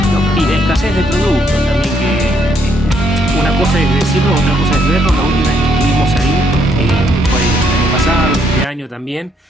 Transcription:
Already playing: G2 G3
0.02 G1 D4 F#4 F#5, closed hi-hat
0.39 G1 A#3 E4 E5, closed hi-hat
0.74 D1 D2 D4 D5, kick, closed hi-hat
1.11 D1 D3, closed hi-hat
1.48 D1 A3, closed hi-hat
1.83 B1 D4, snare, closed hi-hat
2.19 D1 A3, closed hi-hat
2.55 F#3, closed hi-hat
2.91 F#1 F#2 C#3 F#3 A#3 A#4, kick, closed hi-hat
3.28 F#1 F#2 C#3 F#3, closed hi-hat
3.64 F#1 F#2 C#3 F#3 C#4 C#5, closed hi-hat
4.00 C#2 F#2 C#3 F#3, snare, closed hi-hat
4.36 F#1 F#2 C#3 F#3, closed hi-hat
4.54 F#4 F#5
4.72 F#1 F#2 C#3 F#3 E4 E5, closed hi-hat
5.07 D#1 D#2 A#2 D#3 F#4 F#5, kick, closed hi-hat
5.44 D#1 D#2 A#2 D#3, closed hi-hat
5.80 G#1 D#2 A#2 D#3, closed hi-hat
6.16 F#1 F#2 C#3 F#3, kick, snare
6.52 C#1 F#2 C#3 F#3, high tom
6.72 mid tom
6.88 F#2 C#3 F#3 A#3 A#4, mid tom
7.08 floor tom
7.24 B0 B1 F#2 B2 F#3 B3 D4 B4, kick, crash
7.60 B0 B2 F#3 D4 F#4 F#5, ride
7.97 B0 F#2 B2 F#3 D4 E4 E5, ride
8.32 B0 B1 F#2 B2 F#3 D4 D5, snare, ride

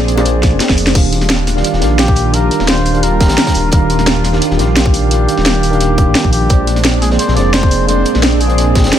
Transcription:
Already playing: A#1 A#3 C4 D4 G#4 C5 D5
0.08 closed hi-hat
0.15 A#3 G#4 C5, closed hi-hat, high bongo
0.20 D5
0.25 closed hi-hat
0.43 kick, snare, closed hi-hat
0.52 F1
0.60 snare, closed hi-hat
0.69 F1, kick, snare
0.78 closed hi-hat, open hi-hat
0.87 snare, closed hi-hat
0.93 D#1 D#3 G3 D4 F4 G4, kick, closed hi-hat, crash
0.98 F5
1.13 closed hi-hat
1.21 snare, closed hi-hat
1.30 snare, closed hi-hat
1.39 closed hi-hat
1.47 snare, closed hi-hat, open hi-hat
1.55 D#3 D4 G4 F5, snare
1.64 closed hi-hat
1.73 D#1, snare
1.79 A#1 D#3 D4 G4, snare, closed hi-hat
1.84 F5
1.99 G4, snare, closed hi-hat
2.08 kick, closed hi-hat
2.16 closed hi-hat, open hi-hat
2.32 D#3 D4 G4 A#4, closed hi-hat
2.36 F5
2.51 closed hi-hat
2.60 D#1, snare
2.68 C5, snare, closed hi-hat
2.77 closed hi-hat
2.85 closed hi-hat, open hi-hat
2.92 D#3 D4 G4, closed hi-hat
2.97 F5
3.03 A#4, closed hi-hat
3.20 kick, snare, closed hi-hat
3.28 A#1, snare, closed hi-hat
3.37 snare, closed hi-hat
3.47 kick, snare, closed hi-hat
3.54 D#1, closed hi-hat, open hi-hat
3.70 D#1 D#3 D4 G4 A#4, kick, closed hi-hat
3.75 F5
3.90 closed hi-hat
3.99 snare, closed hi-hat
4.07 snare, closed hi-hat
4.16 closed hi-hat
4.24 snare, closed hi-hat, open hi-hat
4.32 D#3 D4 G4 F5, snare
4.42 closed hi-hat
4.51 D#1, snare
4.57 A#1 D#3 D4 G4, snare, closed hi-hat
4.61 F5
4.77 G4, snare, closed hi-hat
4.86 kick, closed hi-hat
4.94 closed hi-hat, open hi-hat
5.09 D#3 D4 G4, closed hi-hat
5.13 F5
5.29 closed hi-hat
5.38 D#1, snare
5.46 snare, closed hi-hat
5.55 closed hi-hat
5.63 closed hi-hat, open hi-hat
5.70 D#3 D4 G4, closed hi-hat
5.75 F5
5.80 closed hi-hat
5.98 kick, closed hi-hat
6.07 A#1
6.15 snare, closed hi-hat
6.24 A#1, kick, closed hi-hat
6.33 G4, closed hi-hat, open hi-hat
6.48 A#1 G#3 A#3 C4 C5, kick, closed hi-hat
6.53 D5
6.67 closed hi-hat
6.76 snare, closed hi-hat
6.85 snare, closed hi-hat
6.94 closed hi-hat
7.02 G#4, snare, closed hi-hat, open hi-hat
7.10 A#3 G#4 C5 D5, snare
7.19 C5, closed hi-hat
7.28 A#1, snare
7.34 F1 A#3 G#4 C5 D5, snare, closed hi-hat
7.39 D5
7.54 C5, snare, closed hi-hat
7.63 kick, closed hi-hat
7.71 closed hi-hat, open hi-hat
7.86 A#3 G#4 C5, closed hi-hat
7.91 D5
8.05 closed hi-hat
8.14 A#1, snare
8.23 snare, closed hi-hat
8.32 closed hi-hat
8.40 G#4, closed hi-hat, open hi-hat
8.47 A#3 G#4 C5, closed hi-hat
8.52 D5
8.58 closed hi-hat
8.75 kick, snare, closed hi-hat
8.84 F1, snare, closed hi-hat
8.92 snare, closed hi-hat

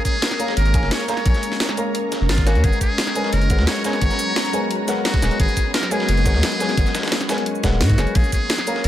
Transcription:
Already playing: G#3 A#3 C#4 A#4 C#5 F5 G#5 A#5
0.05 G#4, kick, closed hi-hat, shaker
0.22 snare, closed hi-hat
0.31 snare, closed hi-hat, shaker
0.39 A#3 A#4 C#5 F5 A#5, closed hi-hat, open hi-hat, shaker
0.48 snare
0.57 G#1 A#4, closed hi-hat
0.66 closed hi-hat
0.74 A#1 A#3 A#4 C#5 F5 G#5, kick, closed hi-hat, shaker
0.82 F1, snare
0.91 C#5, snare, closed hi-hat
1.00 closed hi-hat
1.08 A#3 A#4 C#5 F5 A#5, snare, closed hi-hat, open hi-hat, shaker
1.17 snare, closed hi-hat
1.25 A#1 A#3 A#4 C#5 G#5, kick, closed hi-hat
1.34 snare, shaker
1.43 closed hi-hat, shaker
1.52 snare
1.60 snare, closed hi-hat
1.69 snare, closed hi-hat, shaker
1.77 A#3 A#4 C#5 F5 A#5, closed hi-hat, open hi-hat, shaker
1.95 closed hi-hat
2.12 snare, closed hi-hat, shaker
2.21 F1
2.29 G#1 F4, snare, closed hi-hat
2.38 kick, snare, closed hi-hat
2.46 A#3 F#4 A#4 C#5 F5 G#5, snare, closed hi-hat, open hi-hat, shaker
2.55 D#2, closed hi-hat
2.63 G#1 F#3 G#3 B3 G#4 F#5 A#5, kick, closed hi-hat
2.73 shaker
2.81 G#4, kick, closed hi-hat, shaker
2.98 snare, closed hi-hat
3.07 snare, closed hi-hat, shaker
3.15 G#3 G#4 A#4 B4 C#5 G#5, closed hi-hat, open hi-hat, shaker
3.24 snare
3.33 F#1 A#4, closed hi-hat
3.42 closed hi-hat
3.50 G#1 G#3 G#4 A#4 B4 C#5 F#5, kick, closed hi-hat, shaker
3.59 D#2, snare
3.67 C#5, snare, closed hi-hat
3.76 closed hi-hat
3.84 G#3 G#4 A#4 B4 C#5 G#5, snare, closed hi-hat, open hi-hat, shaker
3.93 snare, closed hi-hat
4.00 G#1 G#3 G#4 A#4 B4 F#5, kick, closed hi-hat
4.10 snare, shaker
4.19 closed hi-hat, shaker
4.36 snare, closed hi-hat
4.45 closed hi-hat, shaker
4.53 G#3 G#4 A#4 B4 C#5 G#5, closed hi-hat, open hi-hat, shaker
4.71 closed hi-hat
4.87 G#3 G#4 A#4 B4 C#5 F#5, snare, closed hi-hat, shaker
5.05 F#4, snare, closed hi-hat
5.14 kick, snare, closed hi-hat
5.21 D#1 G#3 G#4 A#4 B4 C#5 G#5, snare, closed hi-hat, open hi-hat, shaker
5.31 closed hi-hat
5.38 G#1 G#3 G#4 F#5, kick, closed hi-hat
5.48 shaker
5.57 kick, closed hi-hat, shaker
5.74 A#4, snare, closed hi-hat
5.83 snare, closed hi-hat, shaker
5.91 G#3 G#4 A#4 B4 C#5 G#5, closed hi-hat, open hi-hat, shaker
6.00 snare
6.08 F#1, closed hi-hat
6.17 closed hi-hat
6.25 G#1 G#3 G#4 A#4 B4 C#5 F#5, kick, closed hi-hat, shaker
6.34 D#2, snare
6.43 snare, closed hi-hat
6.52 closed hi-hat
6.60 G#3 G#4 A#4 B4 C#5 G#5, snare, closed hi-hat, open hi-hat, shaker
6.69 snare, closed hi-hat
6.77 G#1 A#4 B4 C#5 F#5, kick, closed hi-hat
6.86 snare, shaker
6.95 snare, closed hi-hat, shaker
7.03 snare, closed hi-hat
7.08 snare, closed hi-hat
7.12 snare, closed hi-hat
7.21 snare, closed hi-hat, shaker
7.29 G#3 G#4 A#4 B4 C#5 G#5, snare, closed hi-hat, open hi-hat, shaker
7.38 closed hi-hat
7.46 closed hi-hat
7.55 shaker
7.63 D#1 G#3 G#4 A#4 B4 C#5 F#5, kick, snare, closed hi-hat, shaker
7.81 G#2 F#4, snare, closed hi-hat
7.89 kick, snare, closed hi-hat, shaker
7.98 F#1 G#3 G#4 A#4 B4 C#5 G#5, snare, closed hi-hat, open hi-hat, shaker
8.07 closed hi-hat
8.14 A#1 G#3 A#3 C#4 G#4 A#4 A#5, kick, closed hi-hat, ride
8.24 shaker
8.32 G#4, kick, closed hi-hat, shaker
8.50 snare, closed hi-hat, ride
8.58 snare, closed hi-hat, shaker
8.67 A#3 A#4 C#5 F5 A#5, closed hi-hat, open hi-hat, shaker
8.76 snare
8.84 G#1, closed hi-hat, ride

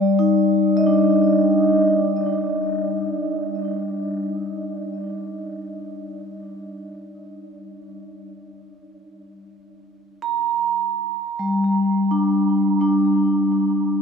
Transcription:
Already playing: G3 D5
0.19 D#4
0.77 D#5
0.86 D4
10.22 A#5
11.39 G3
12.11 D4
12.81 D4

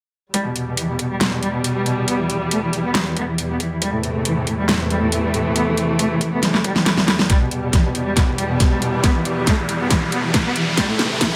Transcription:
0.34 E2 B2 G3, kick, closed hi-hat
0.45 B2
0.56 B2, closed hi-hat
0.67 B2
0.77 E3, closed hi-hat
0.89 B2
0.99 B2, kick, closed hi-hat
1.11 G3
1.21 B2, snare, closed hi-hat
1.32 B2
1.43 G3, closed hi-hat
1.54 B2
1.64 B2, closed hi-hat
1.76 G3
1.86 B2, closed hi-hat
1.98 B2
2.08 B3, closed hi-hat
2.19 E3
2.30 E3, closed hi-hat
2.41 E3
2.51 A3, closed hi-hat
2.63 E3
2.73 E3, closed hi-hat
2.84 B3
2.95 E3, snare, closed hi-hat
3.06 E3
3.17 B3, kick, closed hi-hat
3.28 E3
3.38 E3, closed hi-hat
3.50 B3
3.60 E3, kick, closed hi-hat
3.72 E3
3.82 C3 E3 G3 A3, kick, closed hi-hat
3.93 A2
4.03 A2, closed hi-hat
4.15 A2
4.25 E3, closed hi-hat
4.37 A2
4.47 A2, kick, closed hi-hat
4.58 G3
4.69 A2, snare, closed hi-hat
4.80 A2
4.90 G3, closed hi-hat
5.02 A2
5.12 A2, closed hi-hat
5.24 G3
5.34 A2, closed hi-hat
5.46 A2
5.56 B3, closed hi-hat
5.67 E3
5.77 E3, closed hi-hat
5.89 E3
5.99 A3, closed hi-hat
6.11 E3
6.21 E3, kick, closed hi-hat
6.32 B3
6.43 E3, snare, closed hi-hat
6.54 E3, snare
6.64 G3, kick, closed hi-hat
6.76 E3, snare
6.86 E3, snare, closed hi-hat
6.97 E3, snare
7.08 E3, snare, closed hi-hat
7.19 E3, snare
7.30 E2 B2 G3, kick, snare, closed hi-hat, riser
7.41 B2
7.51 B2, closed hi-hat
7.63 B2
7.73 E3, kick, snare, closed hi-hat
7.84 B2
7.95 B2, closed hi-hat
8.06 G3
8.17 B2, kick, snare, closed hi-hat
8.28 B2
8.38 G3, closed hi-hat
8.49 B2
8.60 B2, kick, snare, closed hi-hat
8.71 G3
8.82 B2, closed hi-hat
8.93 B2
9.03 B3, kick, snare, closed hi-hat
9.15 E3
9.25 E3, closed hi-hat
9.36 E3
9.47 A3, kick, snare, closed hi-hat
9.58 E3
9.69 E3, closed hi-hat
9.80 B3
9.90 E3, kick, snare, closed hi-hat
10.02 E3
10.12 B3, closed hi-hat
10.24 E3
10.34 E3, kick, snare, closed hi-hat
10.45 B3
10.56 E3, closed hi-hat
10.67 E3
10.77 E2 C3 E3 G3 A3, kick, snare, closed hi-hat
10.89 A2
10.99 A2, snare, closed hi-hat
11.10 A2
11.21 E3, kick, snare, closed hi-hat
11.32 A2

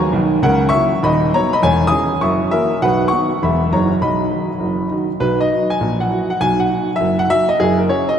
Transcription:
Already playing: C#5
0.12 B1 D#3
0.42 C#2 C#3 A#4 F#5
0.69 E5 C#6
0.73 F#3 A#3 E4
1.03 D#1 D#2 D#5 B5
1.34 F#3 B3 D#4 C#5 A#5
1.53 D#5 B5
1.62 E1 E2 C#5 G#5
1.87 G#5 D#6
1.91 E3 C#4 G#4
2.21 F#1 F#2 E5 C#6
2.51 E3 A#3 F#4 A#4 E5
2.82 B1 B2 B4 F#5
3.08 F#5 C#6
3.12 D#3 B3 F#4
3.42 E1 E2 E3 B3 G#4 E5 B5
3.72 F#1 F#2 E3 D#4 G#4 C#5 A#5
4.01 B1 B2 D#5 B5
4.31 D#3 D#4 F#4
4.60 F#1 F#2
4.91 D#3 D#4 F#4
5.20 B1 B2 B4
5.41 D#5
5.52 F#3 D#4 F#4
5.70 G#5
5.80 A#1 A#2
6.00 F#5
6.10 F#3 E4 F#4
6.30 F#5
6.40 B1 B2 G#5
6.60 F#5
6.70 F#3 D#4 F#4
6.96 F#1 F#2 E5
7.19 F#5
7.30 F#3 D#4 F#4 E5
7.49 D#5
7.59 F#1 F#2 G#4
7.78 A#4
7.89 F#3 C#4 F#4 C#5
8.09 D#5

